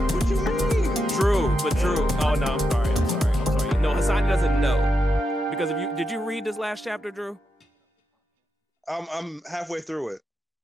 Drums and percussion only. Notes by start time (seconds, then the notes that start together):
0.09 closed hi-hat, high conga, shaker
0.21 kick, closed hi-hat, muted conga, shaker
0.35 shaker
0.47 muted conga, high conga
0.59 closed hi-hat, shaker
0.70 kick, closed hi-hat, high conga, shaker
0.85 muted conga, shaker
0.96 closed hi-hat
1.09 closed hi-hat, muted conga, shaker
1.21 kick, closed hi-hat, shaker
1.34 muted conga, high conga, shaker
1.59 closed hi-hat, shaker
1.71 kick, closed hi-hat, muted conga, high conga, shaker
1.84 shaker
1.96 closed hi-hat, muted conga
2.09 closed hi-hat, high conga, low conga, shaker
2.20 kick, closed hi-hat, muted conga, shaker
2.35 shaker
2.46 closed hi-hat, muted conga, high conga
2.59 closed hi-hat, shaker
2.71 kick, closed hi-hat, high conga, shaker
2.84 kick, muted conga, shaker
2.96 closed hi-hat, high conga, low conga
3.09 closed hi-hat, muted conga, shaker
3.21 kick, closed hi-hat, shaker
3.34 muted conga, high conga, shaker
3.46 closed hi-hat
3.59 closed hi-hat, shaker
3.71 kick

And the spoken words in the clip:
What you mean? What you mean? Drew, but yeah. Drew. Oh no, I'm sorry. I'm sorry. I'm sorry. No, Hassani doesn't know because if you did you read this last chapter, Drew? I'm I'm halfway through it.